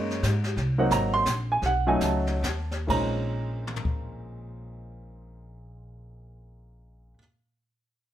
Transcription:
Already playing: upright bass F#2, grand piano G#3 A#3 C#4 D#4 C#5
0.10 snare
0.23 upright bass G#2, kick, snare, hi-hat pedal
0.44 snare
0.56 upright bass C2, brush sweep, kick, snare
0.78 grand piano F#3 A#3 C4 D#4 F#5
0.90 upright bass G#1, grand piano A#5, kick, snare, hi-hat pedal
1.14 grand piano C6
1.26 upright bass A#1, kick, snare, hi-hat pedal
1.52 grand piano G#5
1.62 upright bass B1, grand piano F#5, brush sweep, kick, snare
1.87 grand piano F#3 A3 C#4 D#4 G#5
2.01 upright bass C#2, grand piano A5, kick, snare, hi-hat pedal
2.27 snare
2.43 upright bass D#2, kick, snare, hi-hat pedal
2.71 snare
2.87 upright bass A#1, grand piano A#2 G#3 C4 C#4 D#4 A#5, kick, crash
3.67 mid tom
3.76 floor tom
3.85 kick

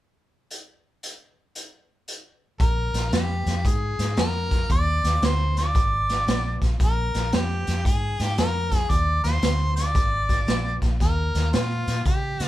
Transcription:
0.51 closed hi-hat
1.03 closed hi-hat
1.55 closed hi-hat
2.08 closed hi-hat
2.60 fingered electric bass A#1, harmonica A#4, kick, closed hi-hat
2.94 fingered electric bass A#1, snare, closed hi-hat
3.12 fingered electric bass F2, harmonica G4, snare, closed hi-hat
3.46 fingered electric bass F2, snare, closed hi-hat
3.65 fingered electric bass G#2, harmonica G#4, kick, closed hi-hat
3.99 fingered electric bass G#2, snare, closed hi-hat
4.17 fingered electric bass F2, harmonica A#4, snare, closed hi-hat
4.51 kick, snare, closed hi-hat
4.70 fingered electric bass D#2, harmonica D5, kick, closed hi-hat
5.04 fingered electric bass D#2, snare, closed hi-hat
5.22 fingered electric bass D2, harmonica C5, snare, closed hi-hat
5.57 harmonica D5, snare, closed hi-hat
5.75 fingered electric bass G#1, kick, snare, closed hi-hat
6.09 snare, closed hi-hat
6.28 fingered electric bass A#1, snare, closed hi-hat
6.62 fingered electric bass A#1, kick, snare, closed hi-hat
6.80 fingered electric bass A#1, harmonica A#4, kick, snare, closed hi-hat
7.14 fingered electric bass A#1, snare, closed hi-hat
7.33 fingered electric bass F2, harmonica G4, snare, closed hi-hat
7.67 fingered electric bass F2, snare, closed hi-hat
7.85 fingered electric bass G#2, harmonica G#4, kick, closed hi-hat
8.20 fingered electric bass G#2, harmonica G4, snare, closed hi-hat
8.38 fingered electric bass F2, harmonica A#4, snare, closed hi-hat
8.72 kick, snare, closed hi-hat
8.77 harmonica G#4
8.90 fingered electric bass D#2, harmonica D5, kick, closed hi-hat
9.23 fingered electric bass D#2, harmonica C5, snare, closed hi-hat
9.42 fingered electric bass D2, snare, closed hi-hat
9.76 harmonica D5, snare, closed hi-hat
9.95 fingered electric bass G#1, kick, snare, closed hi-hat
10.29 kick, snare, closed hi-hat
10.48 fingered electric bass A#1, snare, closed hi-hat
10.82 fingered electric bass A#1, kick, snare, closed hi-hat
11.00 fingered electric bass D#2, harmonica A#4, kick, snare, closed hi-hat
11.35 fingered electric bass D#2, snare, closed hi-hat
11.53 fingered electric bass A#2, harmonica F4, snare, closed hi-hat
11.88 fingered electric bass A#2, snare, closed hi-hat
12.05 fingered electric bass C#3, harmonica G4, kick, closed hi-hat
12.40 fingered electric bass C#3, snare, closed hi-hat

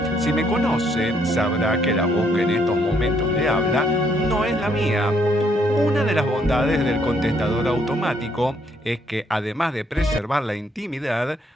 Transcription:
Already playing: cello section D#2, french horn section A#3, viola section C#5 F#5
0.12 synth arpeggio sound F#3
0.27 synth arpeggio sound D#3
0.41 synth arpeggio sound F#3
0.56 synth arpeggio sound F#3
0.70 synth arpeggio sound D#3
1.00 synth arpeggio sound C#4
1.15 cello section F2, synth arpeggio sound F3, french horn section C4, viola section C5
1.29 synth arpeggio sound F4
1.59 synth arpeggio sound F3
1.73 synth arpeggio sound F4
1.88 synth arpeggio sound G#3
2.02 synth arpeggio sound F3, french horn section F4, viola section F5
2.17 synth arpeggio sound G#3
2.32 synth arpeggio sound G#3
2.47 synth arpeggio sound F3
2.77 synth arpeggio sound F4
2.90 cello section D#2, synth arpeggio sound D#3, french horn section F#4, viola section C#5 F#5, taiko
3.07 synth arpeggio sound C#4
3.36 synth arpeggio sound D#3
3.51 synth arpeggio sound C#4
3.66 synth arpeggio sound F#3
3.80 synth arpeggio sound D#3
3.95 synth arpeggio sound F#3
4.09 synth arpeggio sound F#3
4.23 synth arpeggio sound D#3, taiko
4.52 synth arpeggio sound C#4
4.67 cello section G#2, synth arpeggio sound G#3, french horn section G#4, viola section C5 D#5
4.82 synth arpeggio sound G#4
5.12 synth arpeggio sound G#3
5.27 synth arpeggio sound G#4
5.41 synth arpeggio sound C4
5.56 synth arpeggio sound G#3
5.70 synth arpeggio sound C4
5.85 synth arpeggio sound C4
5.99 synth arpeggio sound G#3
6.29 synth arpeggio sound G#4
6.43 cello section D#2, synth arpeggio sound D#3, french horn section C#4, viola section A#4 F#5, taiko
6.58 synth arpeggio sound C#4
6.88 synth arpeggio sound D#3
7.03 synth arpeggio sound C#4
7.17 synth arpeggio sound F#3
7.32 synth arpeggio sound D#3, french horn section F4
7.46 synth arpeggio sound F#3
7.61 synth arpeggio sound F#3
7.76 synth arpeggio sound D#3
8.05 synth arpeggio sound C#4
9.97 synth arpeggio sound D#3, french horn section D#3, cello section D#4, viola section C#5 D#5, violin section D#5, taiko, impact
10.12 synth arpeggio sound A#3

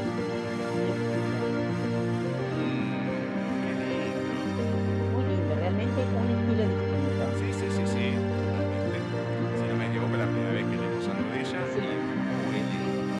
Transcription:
Already playing: ambient pad A#3 D4 A#4 D5
0.04 cello section A#2, upright piano F3, ambient pad F3
0.18 upright piano A#3
0.32 upright piano F4
0.45 upright piano F4
0.59 upright piano A#4
0.73 upright piano F4
0.87 upright piano D4
1.00 upright piano A#3
1.14 upright piano F3
1.28 upright piano D4
1.42 upright piano A#4
1.56 upright piano F4
1.69 upright piano F3
1.83 upright piano A#3
1.97 upright piano F4
2.11 upright piano F4
2.24 cello section C3, ambient pad G3 C4 D#4 C5 D#5, upright piano C5
2.38 upright piano G4
2.52 upright piano D#4
2.66 upright piano C4
2.80 upright piano G3
2.93 upright piano D#4
3.07 upright piano C5
3.21 upright piano G4
3.35 upright piano G3
3.48 upright piano C4
3.62 upright piano G4
3.76 upright piano G4
3.90 upright piano C5
4.04 upright piano G4
4.17 upright piano D#4
4.31 upright piano C4
4.44 cello section G2, upright piano G3, ambient pad A#3 D4 A#4 D5
4.59 upright piano A#3
4.73 upright piano G4
4.86 upright piano G4
5.00 upright piano A#4
5.14 upright piano G4
5.27 upright piano D4
5.41 upright piano A#3
5.55 upright piano G3
5.69 upright piano D4
5.83 upright piano A#4
5.97 upright piano G4
6.11 upright piano G3
6.24 upright piano A#3
6.38 upright piano G4
6.52 upright piano G4
6.64 upright piano A#4, ambient pad C5
6.79 upright piano G4
6.93 upright piano D4
7.07 upright piano A#3
7.21 upright piano G3
7.34 upright piano D4
7.48 upright piano A#4
7.62 upright piano G4
7.75 upright piano G3
7.89 upright piano A#3
8.03 upright piano G4
8.17 upright piano G4
8.30 upright piano A#4
8.44 upright piano G4
8.58 upright piano D4
8.72 upright piano A#3
8.85 cello section A#2, upright piano F3, ambient pad F3 A#3 A#4
8.99 upright piano D4
9.13 upright piano A#4
9.26 upright piano F4
9.40 upright piano F3
9.54 upright piano A#3
9.68 upright piano F4
9.82 upright piano F4
9.95 upright piano A#4
10.09 upright piano F4
10.23 upright piano D4
10.36 upright piano A#3
10.50 upright piano F3
10.64 upright piano D4
10.78 upright piano A#4
10.92 upright piano F4
11.05 cello section C3, upright piano G3, ambient pad G3 C4 D#4 C5 D#5
11.19 upright piano C4
11.33 upright piano G4
11.47 upright piano G4
11.60 upright piano C5
11.75 upright piano G4
11.88 upright piano D#4
12.02 upright piano C4
12.16 upright piano G3
12.30 upright piano D#4
12.43 upright piano C4
12.57 upright piano G3
12.71 upright piano G3
12.85 upright piano G4
12.99 upright piano D#4
13.13 upright piano G3

